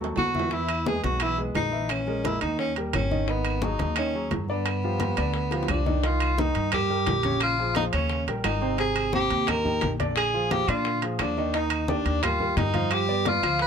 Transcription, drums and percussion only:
0.01 high conga, high timbale
0.16 high bongo, low bongo, high conga, low timbale, claves
0.34 high bongo, high conga
0.39 low timbale
0.51 high bongo, high conga
0.69 high bongo, high conga, high timbale, claves
0.86 high bongo, high conga, low timbale
1.03 high bongo, high conga, high timbale
1.20 high bongo, high conga, high timbale, claves
1.39 high conga
1.55 high bongo, low bongo, high conga, high timbale, low timbale
1.72 high bongo
1.89 high bongo, high conga, high timbale, claves
2.06 high bongo, high conga
2.24 high bongo, high conga, high timbale, low timbale
2.41 high conga, high timbale, claves
2.59 high bongo, high conga
2.76 high conga, high timbale
2.93 high bongo, low bongo, high conga, high timbale, low timbale, claves
3.11 high bongo, high conga
3.28 high bongo, high conga
3.45 high bongo, high conga, high timbale, claves
3.62 high bongo, high conga, low timbale
3.79 high bongo, high conga, high timbale
3.96 high bongo, high conga, high timbale, claves
4.13 high conga
4.31 high bongo, low bongo, high conga, high timbale, low timbale
4.49 high bongo
4.65 high bongo, high conga, high timbale, claves
4.83 high bongo, high conga
5.00 high bongo, high conga, high timbale, low timbale
5.17 high bongo, high conga, high timbale, claves
5.34 high bongo, high conga
5.51 high bongo, high conga, high timbale
5.63 low bongo
5.68 high conga, high timbale, low timbale, claves
5.86 low bongo, high conga
6.03 high bongo, high conga, high timbale
6.20 high conga, high timbale, claves
6.38 high bongo, high conga
6.55 high conga, high timbale
6.72 high bongo, high conga, low conga, high timbale, claves
6.90 high conga
7.06 high bongo, low bongo, high conga, high timbale, low timbale
7.23 high conga, high timbale
7.40 high bongo, high conga, high timbale, claves
7.59 high bongo, high conga
7.75 high bongo, high conga, high timbale
7.93 high timbale, claves
8.10 high bongo, high conga
8.27 high bongo, high conga, high timbale
8.44 high bongo, low bongo, high conga, high timbale, low timbale, claves
8.61 high bongo, high conga
8.78 high bongo, high conga, high timbale
8.96 high conga, high timbale, claves
9.13 high bongo, high conga
9.30 high conga, high timbale
9.47 high bongo, high conga, low conga, high timbale, claves
9.66 high conga, low conga
9.81 high bongo, low bongo, high conga, high timbale
10.00 high conga, high timbale
10.16 high bongo, high conga, high timbale, claves
10.34 high bongo, high conga
10.51 high bongo, high conga, high timbale
10.68 high timbale, claves
10.85 high bongo, high conga
11.02 high bongo, high conga, high timbale
11.19 high bongo, low bongo, high conga, high timbale, claves
11.37 high bongo, high conga
11.54 high bongo, high conga, high timbale
11.70 high conga, high timbale, claves
11.88 high bongo, high conga
12.06 high conga, high timbale
12.23 high bongo, high conga, low conga, high timbale, claves
12.40 high conga, low conga
12.57 high bongo, low bongo, high conga, high timbale
12.74 high conga, high timbale
12.91 high bongo, high conga, high timbale, claves
13.09 high bongo, high conga
13.25 high bongo, high conga, high timbale
13.43 high timbale, claves
13.59 high bongo, high conga

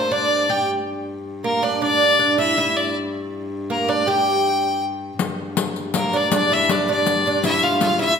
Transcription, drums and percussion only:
5.19 riq
5.57 riq
5.76 riq
5.94 riq
6.13 riq
6.32 riq
6.69 riq
6.88 riq
7.07 riq
7.26 riq
7.44 riq
7.81 riq
8.00 riq

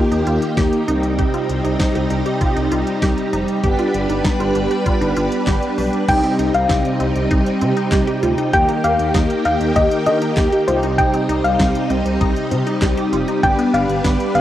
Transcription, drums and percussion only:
0.12 closed hi-hat
0.27 closed hi-hat
0.42 closed hi-hat
0.57 kick, snare, closed hi-hat
0.73 closed hi-hat
0.88 closed hi-hat
1.03 closed hi-hat
1.19 kick, closed hi-hat
1.34 closed hi-hat
1.49 closed hi-hat
1.65 closed hi-hat
1.80 kick, snare, closed hi-hat
1.95 closed hi-hat
2.10 closed hi-hat
2.26 closed hi-hat
2.41 kick, closed hi-hat
2.57 closed hi-hat
2.72 closed hi-hat
2.87 closed hi-hat
3.02 kick, snare, closed hi-hat
3.18 closed hi-hat
3.33 closed hi-hat
3.48 closed hi-hat
3.64 kick, closed hi-hat
3.79 closed hi-hat
3.94 closed hi-hat
4.10 closed hi-hat
4.25 kick, snare, closed hi-hat
4.40 closed hi-hat
4.55 closed hi-hat
4.71 closed hi-hat
4.86 kick, closed hi-hat
5.02 closed hi-hat
5.17 closed hi-hat
5.32 closed hi-hat
5.47 kick, snare, clap, closed hi-hat
5.63 closed hi-hat
5.78 open hi-hat
5.93 closed hi-hat
6.08 kick, closed hi-hat, crash
6.24 closed hi-hat
6.39 closed hi-hat
6.54 closed hi-hat
6.69 kick, snare, closed hi-hat
6.85 closed hi-hat
7.00 closed hi-hat
7.16 closed hi-hat
7.31 kick, closed hi-hat
7.46 closed hi-hat
7.61 closed hi-hat
7.77 closed hi-hat
7.92 kick, snare, clap, closed hi-hat
8.07 closed hi-hat
8.23 closed hi-hat
8.38 closed hi-hat
8.53 kick, closed hi-hat
8.69 closed hi-hat
8.84 closed hi-hat
8.99 closed hi-hat
9.14 kick, snare, closed hi-hat
9.30 closed hi-hat
9.45 closed hi-hat
9.61 closed hi-hat
9.76 kick, closed hi-hat
9.91 closed hi-hat
10.06 closed hi-hat
10.22 closed hi-hat
10.37 kick, snare, clap, closed hi-hat
10.52 closed hi-hat
10.68 closed hi-hat
10.83 closed hi-hat
10.98 kick, closed hi-hat
11.14 closed hi-hat
11.29 closed hi-hat
11.44 closed hi-hat
11.59 kick, snare, closed hi-hat
11.75 closed hi-hat
11.90 closed hi-hat
12.06 closed hi-hat
12.21 kick, closed hi-hat
12.36 closed hi-hat
12.51 closed hi-hat
12.67 closed hi-hat
12.82 kick, snare, clap, closed hi-hat
12.97 closed hi-hat
13.13 closed hi-hat
13.28 closed hi-hat
13.43 kick, closed hi-hat
13.59 closed hi-hat
13.74 closed hi-hat
13.89 closed hi-hat
14.04 kick, snare, closed hi-hat
14.20 closed hi-hat
14.35 closed hi-hat

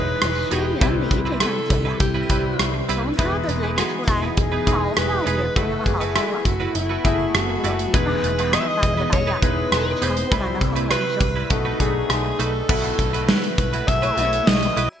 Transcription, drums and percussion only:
0.22 cross-stick, closed hi-hat
0.51 closed hi-hat
0.81 kick, closed hi-hat
1.11 kick, closed hi-hat
1.40 cross-stick, closed hi-hat
1.70 kick, closed hi-hat
2.00 kick, closed hi-hat
2.29 kick, closed hi-hat
2.59 cross-stick, closed hi-hat
2.89 closed hi-hat
3.19 kick, closed hi-hat
3.49 closed hi-hat
3.78 cross-stick, closed hi-hat
4.08 kick, closed hi-hat
4.37 kick, closed hi-hat
4.67 kick, closed hi-hat
4.97 cross-stick, closed hi-hat
5.27 closed hi-hat
5.56 kick, closed hi-hat
5.86 kick, closed hi-hat
6.01 closed hi-hat
6.16 cross-stick, closed hi-hat
6.45 kick, closed hi-hat
6.75 closed hi-hat
7.05 kick, closed hi-hat
7.35 cross-stick, closed hi-hat
7.64 closed hi-hat
7.79 closed hi-hat
7.94 kick, closed hi-hat
8.24 closed hi-hat
8.39 closed hi-hat
8.53 cross-stick, closed hi-hat
8.83 kick, closed hi-hat
9.12 kick, closed hi-hat
9.42 kick, closed hi-hat
9.72 cross-stick, closed hi-hat
10.02 closed hi-hat
10.17 closed hi-hat
10.31 kick, closed hi-hat
10.61 kick, closed hi-hat
10.76 closed hi-hat
10.91 cross-stick, closed hi-hat
11.20 kick, closed hi-hat
11.50 kick, closed hi-hat
11.80 kick, closed hi-hat
12.10 cross-stick, closed hi-hat
12.40 closed hi-hat
12.69 kick, crash
12.84 closed hi-hat
12.99 kick, closed hi-hat
13.14 closed hi-hat
13.29 snare
13.44 closed hi-hat
13.58 kick, closed hi-hat
13.73 closed hi-hat
13.88 kick, closed hi-hat
14.03 closed hi-hat
14.18 closed hi-hat
14.33 closed hi-hat
14.47 snare
14.63 closed hi-hat
14.77 closed hi-hat

